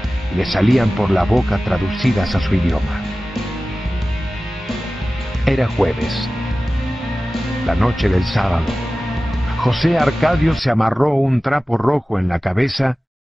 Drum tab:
HH |o---o---o---o---|o---o---o---o---|o---o---o---o---|o---o---o---o---|
SD |----o-------o---|--o-o-------o--o|--o-o-------o---|----o-------o--o|
BD |o------oo-----o-|o------oo-----o-|o------oo-----o-|o------oo-----o-|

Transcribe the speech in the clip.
y le salían por la boca traducidas a su idioma. Era jueves, la noche del sábado. José Arcadio se amarró un trapo rojo en la cabeza